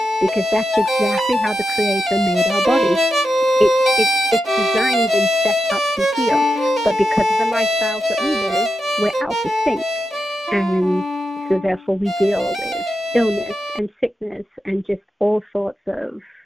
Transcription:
0.00 0.27 A4 medium
0.28 0.73 E5 medium
0.74 0.88 A5 medium
0.87 1.15 C5 medium
0.87 1.18 G5 medium
1.18 1.33 B5 medium
1.33 1.48 A5 medium
1.47 2.07 G5 medium
2.07 2.36 F5 medium
2.37 2.51 E5 medium
2.52 2.66 D5 medium
2.65 2.94 E4 medium
2.65 2.96 C5 medium
2.97 3.11 E5 medium
3.13 3.27 D5 medium
3.27 3.85 C5 medium
3.87 4.32 G5 loud
4.32 4.38 F5 medium
4.46 4.75 G4 medium
4.46 4.77 E5 medium
4.78 4.93 G5 medium
4.93 5.08 F5 loud
5.10 5.68 E5 medium
5.69 5.99 D5 medium
5.99 6.14 C#5 medium
6.15 6.29 A#4 medium
6.29 6.58 D4 medium
6.29 6.60 A4 medium
6.60 6.75 C5 medium
6.77 6.92 A#4 medium
6.91 7.54 A4 medium
7.55 8.01 E5 medium
8.03 8.18 E5 medium
8.18 8.47 G4 medium
8.18 8.49 D5 medium
8.50 8.65 F5 medium
8.66 8.81 E5 medium
8.81 9.12 D5 medium
9.14 9.20 C5 medium
9.31 9.46 A#4 medium
9.46 9.78 A4 medium
9.79 10.12 E5 medium
10.13 10.48 D5 medium
10.48 10.84 F4 soft
10.84 11.53 D4 soft
12.07 12.22 F5 soft
12.24 12.40 E5 medium
12.40 12.56 F5 medium
12.55 12.71 G5 medium
12.72 12.88 F5 medium
12.87 13.50 E5 medium
13.50 13.79 D5 medium

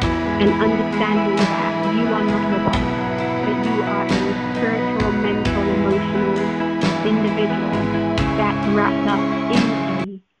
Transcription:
0.00 2.24 E2 medium
0.00 1.39 E3 medium
0.00 0.11 F#3 medium
0.00 0.71 B3 medium
0.00 0.23 B3 medium
0.00 0.11 D#4 medium
0.00 4.06 E4 medium
0.00 8.15 B4 medium
0.00 2.71 G#5 medium
0.00 8.14 B5 medium
0.00 kick loud
0.00 ride medium
0.04 0.48 E4 medium
0.23 0.92 G#3 medium
0.23 0.69 B3 medium
0.47 1.81 E4 medium
0.47 1.16 E4 medium
0.47 ride soft
0.70 1.14 B3 medium
0.70 2.06 B3 medium
0.91 1.59 G#3 medium
0.91 2.25 G#4 medium
0.91 ride soft
1.14 1.37 B3 medium
1.14 1.40 E4 medium
1.37 2.83 E3 medium
1.37 1.59 B3 medium
1.37 1.84 E4 medium
1.37 snare loud
1.37 ride medium
1.60 2.27 G#3 medium
1.60 2.04 B3 medium
1.82 2.82 E4 medium
1.82 2.51 E4 medium
1.82 ride soft
2.05 2.50 B3 medium
2.05 3.43 B3 medium
2.27 2.71 F#1 loud
2.27 2.83 G#3 medium
2.27 2.82 G#4 medium
2.27 ride soft
2.50 3.17 B3 medium
2.50 2.74 E4 medium
2.72 4.05 B1 medium
2.72 4.10 B2 medium
2.72 2.95 F#3 medium
2.72 3.19 E4 medium
2.72 4.09 F#5 medium
2.72 kick loud
2.72 ride medium
2.95 3.40 F#3 medium
2.95 3.64 F#3 medium
3.18 4.54 B3 medium
3.18 3.86 E4 medium
3.18 ride soft
3.40 3.84 F#3 medium
3.40 4.78 B3 medium
3.63 4.19 F#3 medium
3.63 4.18 E4 medium
3.63 ride soft
3.85 4.08 F#3 medium
3.85 4.10 E4 medium
4.09 4.96 B1 medium
4.09 5.56 B2 medium
4.09 4.30 F#3 medium
4.09 5.45 D#4 medium
4.09 4.55 D#4 medium
4.09 5.45 F#5 medium
4.09 snare loud
4.09 ride medium
4.32 4.76 F#3 soft
4.32 5.00 F#3 soft
4.55 5.45 B3 medium
4.55 5.23 D#4 medium
4.55 ride soft
4.77 5.21 F#3 medium
4.77 6.15 B3 medium
4.99 5.43 B1 medium
4.99 5.55 F#3 medium
4.99 5.54 D#4 medium
4.99 kick medium
4.99 ride soft
5.22 5.54 F#3 medium
5.22 5.46 D#4 medium
5.45 7.68 E2 medium
5.45 6.82 E3 medium
5.45 5.66 B3 medium
5.45 10.04 E4 medium
5.45 5.92 E4 medium
5.45 10.04 G#5 medium
5.45 kick loud
5.45 ride medium
5.67 6.38 G#3 medium
5.67 6.11 B3 medium
5.90 7.27 E4 medium
5.90 6.60 E4 medium
5.90 ride soft
6.12 6.58 B3 medium
6.12 7.49 B3 medium
6.36 7.05 G#3 medium
6.36 7.72 G#4 medium
6.36 ride soft
6.59 6.80 B3 medium
6.59 6.83 E4 medium
6.81 8.18 E3 medium
6.81 7.02 B3 medium
6.81 7.28 E4 medium
6.81 snare loud
6.81 ride medium
7.03 7.72 G#3 medium
7.03 7.48 B3 medium
7.27 8.63 E4 medium
7.27 7.94 E4 medium
7.27 ride soft
7.49 7.94 B3 medium
7.49 8.27 B3 medium
7.72 8.15 G#1 medium
7.72 8.40 G#3 medium
7.72 9.08 G#4 medium
7.72 ride soft
7.94 8.27 B3 medium
7.94 8.19 E4 medium
8.18 10.04 C#2 loud
8.18 9.54 C#3 medium
8.18 9.52 G#3 medium
8.18 8.64 E4 medium
8.18 10.04 C#5 medium
8.18 10.04 C#6 medium
8.18 kick loud
8.18 ride medium
8.40 9.09 G#3 medium
8.40 8.85 C#4 medium
8.63 9.99 E4 medium
8.63 9.32 E4 medium
8.63 ride soft
8.86 9.30 C#4 medium
8.86 10.04 C#4 medium
9.08 9.76 G#3 medium
9.08 10.04 G#4 medium
9.08 ride soft
9.31 9.76 C#4 medium
9.31 9.56 E4 medium
9.53 10.04 C#3 medium
9.53 10.04 G#3 medium
9.53 9.99 E4 medium
9.53 snare loud
9.53 ride medium
9.77 10.04 G#3 medium
9.77 10.04 C#4 medium
9.99 10.04 E4 medium
9.99 ride soft

